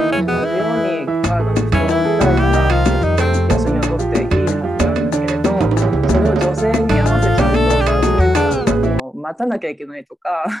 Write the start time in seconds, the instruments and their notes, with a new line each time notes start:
Already playing: upright bass E2, trombone D#3, grand piano E3 E4 E5, tenor saxophone D#4
0.11 trombone C#3, tenor saxophone C#4
0.27 trombone B2, grand piano G#3 G#4 B4, tenor saxophone B3
0.43 trombone E3, tenor saxophone E4
0.59 grand piano E3 E4 E5
0.75 grand piano G#3 G#4 B4
1.07 grand piano E3 E4 E5
1.23 upright bass A1, high bongo, high conga, high timbale, maracas
1.40 grand piano A3 G#4 A4, high conga
1.56 high bongo, high conga, high timbale, low timbale, maracas
1.72 upright bass E2, trombone C#3, grand piano E3 E4 E5, tenor saxophone C#4, high conga, low conga, high timbale, maracas
1.89 trombone E3, tenor saxophone E4, high bongo, high conga, maracas
2.05 grand piano G#3 G#4 A4, high conga
2.21 upright bass C2, grand piano E3 E4 E5, trombone F#3, tenor saxophone F#4, high bongo, low bongo, high conga, high timbale, low timbale, maracas
2.37 trombone G3, tenor saxophone G4, high conga, high timbale, maracas
2.53 grand piano D#3 D#4 D#5, high bongo, high conga, maracas
2.70 trombone F3, tenor saxophone F4, high bongo, high conga, high timbale
2.85 grand piano G3 G4 A#4, high bongo, high conga, high timbale, low timbale, maracas
3.01 upright bass F2, trombone D#3, tenor saxophone D#4, maracas
3.18 trombone C3, grand piano A3 A4 C5, tenor saxophone C4, high bongo, high conga, high timbale, maracas
3.34 high bongo, high conga, maracas
3.50 upright bass A#1, grand piano A3 A4 C5, high bongo, low bongo, high conga, high timbale, low timbale, maracas
3.67 grand piano D3 D4 D5, high bongo, high conga, maracas
3.83 high bongo, high conga, high timbale, maracas
3.99 grand piano F3 F4 G4, high conga, maracas
4.15 high bongo, high conga, high timbale, low timbale, maracas
4.31 upright bass F2, grand piano D3 D4 D5, high conga, low conga, high timbale, maracas
4.47 high bongo, high conga, low conga, maracas
4.64 grand piano F3 F4 G4, high conga
4.79 upright bass E2, grand piano D3 D4 D5, high bongo, low bongo, high conga, high timbale, low timbale, maracas
4.96 high conga, high timbale, maracas
5.12 grand piano D3 D4 D5, high bongo, high conga, maracas
5.28 high bongo, high conga, high timbale, maracas
5.44 grand piano G3 G4 A#4, high bongo, high conga, high timbale, low timbale, maracas
5.60 upright bass A1, high timbale, maracas
5.71 high timbale
5.77 grand piano E3 E4 G4, high bongo, high conga, maracas
5.82 low timbale
5.92 upright bass C#2, high bongo, high conga, low timbale
6.03 low timbale
6.09 upright bass D2, grand piano E3 E4 G4, high bongo, low bongo, high conga, maracas
6.15 low timbale
6.25 grand piano D3 D4 D5, high bongo, high conga, low timbale, maracas
6.36 low timbale
6.41 high bongo, high conga, high timbale, maracas
6.57 grand piano F3 F4 A4, high conga, maracas
6.74 high bongo, high conga, high timbale, low timbale, maracas
6.89 upright bass A1, trombone D3, grand piano D3 D4 D5, tenor saxophone D4, high conga, low conga, high timbale, maracas
7.06 trombone F3, tenor saxophone F4, high bongo, high conga, maracas
7.22 grand piano F3 F4 A4, high conga, maracas
7.38 upright bass B1, grand piano D3 D4 D5, trombone G3, tenor saxophone G4, high bongo, low bongo, high conga, high timbale, low timbale, maracas
7.54 trombone A3, tenor saxophone A4, high conga, high timbale, maracas
7.70 grand piano D3 D4 D5, high bongo, maracas
7.79 trombone G3, tenor saxophone G4
7.86 trombone G#3, tenor saxophone G#4, high bongo, high conga, high timbale, maracas
8.03 grand piano F#3 F#4 A4, high bongo, high conga, high timbale, low timbale, maracas
8.18 upright bass E2, trombone F#3, tenor saxophone F#4, maracas
8.35 trombone D3, grand piano G#3 G#4 B4, tenor saxophone D4, high bongo, high conga, high timbale, maracas
8.51 upright bass B1, high bongo, high conga, maracas
8.67 upright bass A1, grand piano G#3 G#4 B4, high bongo, low bongo, high conga, high timbale, low timbale, maracas
8.83 grand piano E3 E4 E5, high bongo, high conga, maracas